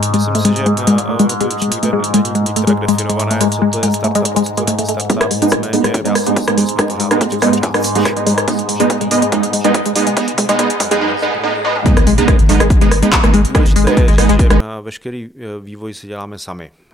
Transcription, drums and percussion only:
0.03 closed hi-hat
0.14 closed hi-hat
0.35 closed hi-hat
0.45 closed hi-hat
0.56 closed hi-hat
0.66 closed hi-hat
0.77 closed hi-hat
0.87 closed hi-hat
0.98 closed hi-hat
1.19 closed hi-hat
1.29 closed hi-hat
1.41 closed hi-hat
1.51 closed hi-hat
1.62 closed hi-hat
1.72 closed hi-hat
1.83 closed hi-hat
2.04 closed hi-hat
2.14 closed hi-hat
2.25 closed hi-hat
2.35 closed hi-hat
2.46 closed hi-hat
2.56 closed hi-hat
2.67 closed hi-hat
2.88 closed hi-hat
2.98 closed hi-hat
3.10 closed hi-hat
3.20 closed hi-hat
3.31 closed hi-hat
3.41 closed hi-hat
3.52 closed hi-hat
3.73 closed hi-hat
3.83 closed hi-hat
3.94 closed hi-hat
4.04 closed hi-hat
4.15 closed hi-hat
4.25 closed hi-hat
4.36 closed hi-hat
4.46 closed hi-hat
4.57 closed hi-hat
4.67 closed hi-hat
4.79 closed hi-hat
4.89 closed hi-hat
5.00 closed hi-hat
5.10 kick, closed hi-hat
5.21 cross-stick, closed hi-hat
5.31 open hi-hat
5.42 closed hi-hat
5.52 kick, cross-stick, closed hi-hat
5.63 closed hi-hat
5.73 open hi-hat
5.84 cross-stick, closed hi-hat
5.94 kick, closed hi-hat
6.05 closed hi-hat
6.15 cross-stick, open hi-hat
6.26 closed hi-hat
6.36 kick, closed hi-hat
6.48 cross-stick, closed hi-hat
6.58 open hi-hat
6.69 closed hi-hat
6.79 kick, cross-stick, closed hi-hat
6.90 closed hi-hat
7.00 open hi-hat
7.11 cross-stick, closed hi-hat
7.21 kick, closed hi-hat
7.32 closed hi-hat
7.42 kick, cross-stick, open hi-hat
7.53 closed hi-hat
7.63 kick, closed hi-hat
7.74 cross-stick, open hi-hat
7.84 open hi-hat
7.95 closed hi-hat
8.05 kick, cross-stick, closed hi-hat
8.17 closed hi-hat
8.27 open hi-hat
8.38 cross-stick, closed hi-hat
8.48 kick, closed hi-hat
8.59 closed hi-hat
8.69 open hi-hat
8.80 closed hi-hat
8.90 kick, closed hi-hat
9.01 closed hi-hat
9.11 open hi-hat
9.22 closed hi-hat
9.32 kick, closed hi-hat
9.43 closed hi-hat
9.53 open hi-hat
9.64 closed hi-hat
9.74 kick, closed hi-hat
9.86 closed hi-hat
9.96 open hi-hat
10.07 closed hi-hat
10.17 kick, closed hi-hat
10.28 closed hi-hat
10.38 kick, open hi-hat
10.49 closed hi-hat
10.59 kick, closed hi-hat
10.70 closed hi-hat
10.80 kick, open hi-hat
10.91 closed hi-hat
11.65 high tom
11.76 mid tom
11.86 kick, closed hi-hat
11.97 cross-stick, closed hi-hat
12.07 open hi-hat
12.18 closed hi-hat
12.28 kick, cross-stick, closed hi-hat
12.39 closed hi-hat
12.49 open hi-hat
12.60 cross-stick, closed hi-hat
12.70 kick, closed hi-hat
12.81 closed hi-hat
12.91 cross-stick, open hi-hat
13.03 closed hi-hat
13.12 kick, clap, closed hi-hat
13.24 cross-stick, closed hi-hat
13.34 open hi-hat
13.45 closed hi-hat
13.55 kick, cross-stick, closed hi-hat
13.66 closed hi-hat
13.76 open hi-hat
13.87 cross-stick, closed hi-hat
13.97 kick, closed hi-hat
14.08 closed hi-hat
14.18 cross-stick, open hi-hat
14.29 closed hi-hat
14.39 kick, closed hi-hat
14.50 cross-stick, closed hi-hat

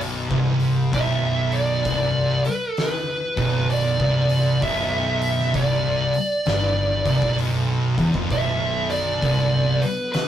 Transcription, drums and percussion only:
0.01 open hi-hat
0.31 kick
0.60 open hi-hat
0.93 kick, open hi-hat
1.52 open hi-hat
1.85 kick, open hi-hat
2.45 open hi-hat
2.77 snare, open hi-hat
3.37 kick, open hi-hat
3.70 open hi-hat
4.00 kick
4.29 open hi-hat
4.62 kick, open hi-hat
5.22 open hi-hat
5.39 snare
5.54 kick, open hi-hat
6.14 open hi-hat
6.46 snare, open hi-hat
7.05 kick, open hi-hat
7.22 kick
7.39 open hi-hat
7.98 kick, open hi-hat
8.14 kick
8.31 kick, open hi-hat
8.90 open hi-hat
9.22 kick, open hi-hat
9.82 open hi-hat
10.14 snare, open hi-hat

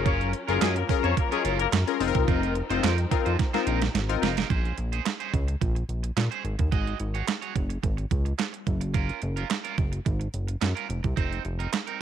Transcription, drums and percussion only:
0.06 kick, closed hi-hat
0.21 closed hi-hat
0.33 closed hi-hat
0.49 closed hi-hat
0.62 snare, clap, closed hi-hat
0.76 closed hi-hat
0.89 kick, open hi-hat
1.04 closed hi-hat
1.17 kick, closed hi-hat
1.32 closed hi-hat
1.45 closed hi-hat
1.60 closed hi-hat
1.73 snare, clap, closed hi-hat
1.88 closed hi-hat
2.01 open hi-hat
2.15 kick, closed hi-hat
2.28 kick, closed hi-hat
2.43 closed hi-hat
2.55 closed hi-hat
2.70 closed hi-hat
2.84 snare, clap, closed hi-hat
2.98 closed hi-hat
3.11 kick, closed hi-hat
3.26 closed hi-hat
3.39 kick, snare, closed hi-hat
3.54 snare, closed hi-hat
3.67 closed hi-hat
3.82 snare, closed hi-hat
3.95 snare, closed hi-hat
4.09 closed hi-hat
4.23 snare, open hi-hat
4.37 snare, closed hi-hat
4.50 kick, closed hi-hat
4.65 closed hi-hat
4.78 closed hi-hat
4.93 closed hi-hat
5.06 snare, clap, closed hi-hat
5.20 closed hi-hat
5.34 kick, closed hi-hat
5.48 closed hi-hat
5.61 kick, closed hi-hat
5.76 closed hi-hat
5.89 closed hi-hat
6.04 closed hi-hat
6.17 snare, clap, closed hi-hat
6.32 closed hi-hat
6.45 closed hi-hat
6.59 kick, closed hi-hat
6.72 kick, closed hi-hat
6.87 closed hi-hat
7.00 closed hi-hat
7.15 closed hi-hat
7.28 snare, clap, closed hi-hat
7.42 closed hi-hat
7.56 kick, closed hi-hat
7.70 closed hi-hat
7.83 kick, closed hi-hat
7.98 closed hi-hat
8.11 kick, closed hi-hat
8.26 closed hi-hat
8.39 snare, clap, closed hi-hat
8.54 closed hi-hat
8.67 kick, closed hi-hat
8.81 closed hi-hat
8.94 kick, closed hi-hat
9.09 closed hi-hat
9.22 closed hi-hat
9.37 closed hi-hat
9.50 snare, clap, closed hi-hat
9.65 closed hi-hat
9.78 kick, closed hi-hat
9.93 closed hi-hat
10.06 kick, closed hi-hat
10.21 closed hi-hat
10.34 closed hi-hat
10.48 closed hi-hat
10.62 snare, clap, closed hi-hat
10.77 closed hi-hat
10.90 closed hi-hat
11.04 kick, closed hi-hat
11.17 kick, closed hi-hat
11.32 closed hi-hat
11.45 closed hi-hat
11.60 closed hi-hat
11.73 snare, clap, closed hi-hat
11.87 closed hi-hat

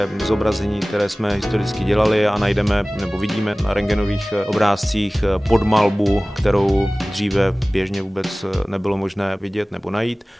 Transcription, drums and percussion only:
0.20 closed hi-hat
0.52 closed hi-hat
0.82 snare, closed hi-hat
1.00 closed hi-hat
1.11 closed hi-hat
1.30 closed hi-hat
1.42 closed hi-hat
1.61 snare
1.74 closed hi-hat
2.05 snare, closed hi-hat
2.36 open hi-hat
2.67 kick, closed hi-hat
2.99 closed hi-hat
3.29 snare, closed hi-hat
3.58 kick, closed hi-hat
3.90 kick, closed hi-hat
4.21 closed hi-hat
4.53 snare, closed hi-hat
4.83 kick, closed hi-hat
5.14 kick, closed hi-hat
5.46 kick, closed hi-hat
5.76 snare, closed hi-hat
6.06 kick, closed hi-hat
6.37 kick, closed hi-hat
6.56 snare
6.69 kick, closed hi-hat
7.00 snare, closed hi-hat
7.31 closed hi-hat
7.62 kick, closed hi-hat
7.94 closed hi-hat
8.24 snare, closed hi-hat
8.53 kick, closed hi-hat

